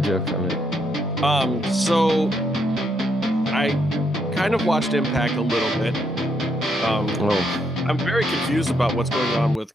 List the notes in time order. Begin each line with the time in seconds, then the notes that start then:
0.04 G2 D3
0.27 G2 D3
0.50 G2 E3
0.72 G2 E3
0.94 G2 D3
1.17 G2 D3
1.41 G2 E3
1.63 C3 G3
1.86 C3 G3
2.09 C3 G3
2.32 C3 A3
2.55 C3 A3
2.77 C3 G3
3.00 C3 G3
3.23 C3 A3
3.46 C3 A3
3.69 G2 D3
3.91 G2 D3
4.14 G2 E3
4.37 G2 E3
4.59 D3 A3
4.82 D3 A3
5.04 D3 B3
5.27 D3 B3
5.50 C3 E3 G3
5.73 C3 E3
5.95 C3 E3
6.18 C3 E3
6.41 C3 E3
6.62 C3 E3 G3
6.85 C3 E3
7.08 C3 E3
7.30 F2 C3 F3
7.53 F2 C3
7.76 F2 C3
7.99 F2 C3
8.22 F2 C3 F3
8.45 F2 C3
8.67 F2 C3
8.89 F2 C3
9.12 G2 D3 G3
9.35 G2 D3